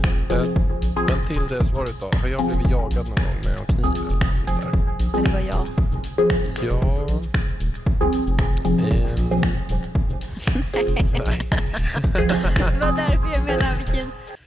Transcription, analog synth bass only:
0.00 0.23 F1 medium
0.30 0.39 F1 medium
0.56 0.65 F1 loud
0.82 0.91 A#1 loud
1.34 1.43 D#1 loud
1.75 1.82 F1 loud
2.53 2.60 F1 medium
2.65 2.74 F1 loud
2.91 3.00 A#1 loud
3.43 3.52 D#1 loud
3.83 3.91 C2 medium
4.09 4.40 F1 loud
4.47 4.56 F1 medium
4.73 4.82 F1 medium
4.99 5.08 A#1 loud
5.52 5.61 D#1 loud
5.92 6.00 F1 loud
6.70 6.78 F1 medium
6.82 6.91 F1 loud
7.08 7.17 A#1 loud
7.60 7.69 D#1 loud
8.01 8.08 C2 medium
8.27 8.58 F1 medium
8.65 8.74 F1 medium
8.91 9.00 F1 medium
9.17 9.26 A#1 loud
9.69 9.78 D#1 loud
10.10 10.17 F1 loud
10.88 10.95 F1 medium
11.00 11.09 F1 loud
11.26 11.35 A#1 medium
11.78 11.87 D#1 loud
12.18 12.26 C2 medium
12.44 12.75 F1 loud
12.82 12.91 F1 medium
13.08 13.17 F1 loud
13.34 13.43 A#1 loud
13.86 13.95 D#1 loud

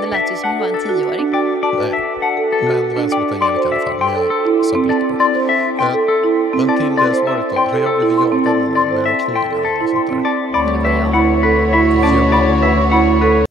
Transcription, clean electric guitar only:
0.14 0.34 E5 soft
0.44 0.64 F#5 soft
0.74 0.93 A4 medium
1.33 1.53 D5 medium
1.63 1.83 D5 medium
1.93 2.12 E5 soft
2.22 2.42 F#5 soft
2.52 2.72 A4 medium
3.12 3.31 D5 medium
3.42 3.61 D5 medium
3.72 3.91 E5 soft
4.01 4.20 G5 medium
4.30 4.50 A4 medium
4.89 5.09 D5 medium
5.20 5.39 D5 medium
5.49 5.69 E5 medium
5.79 5.98 G5 medium
6.08 6.28 A4 medium
6.69 6.88 D5 medium
6.97 7.17 D5 medium
7.27 7.47 E5 soft
7.56 7.76 G5 medium
7.86 8.06 A4 medium
8.46 8.66 D5 medium
8.75 8.95 D5 medium
9.06 9.25 E5 soft
9.36 9.55 G5 soft
9.65 9.84 A4 medium
10.25 10.44 D5 medium
10.54 10.74 D5 medium
10.85 11.04 E5 soft
11.13 11.33 F#5 medium
11.43 11.63 B4 medium
11.73 11.92 E5 medium
12.03 12.22 D5 medium
12.32 12.52 D5 medium
12.62 12.82 E5 soft
12.91 13.11 F#5 soft
13.21 13.41 B4 medium

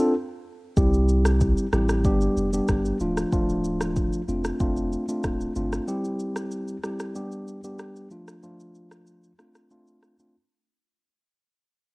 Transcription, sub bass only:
0.77 1.54 C2 loud
1.73 2.06 A1 medium
2.05 2.28 G1 loud
2.37 2.60 F1 medium
2.69 2.92 G1 medium
3.01 3.24 D1 loud
3.33 4.09 D1 loud
4.28 4.52 F1 loud
4.60 4.96 F1 loud
5.24 5.47 D1 medium
5.56 5.79 G1 medium

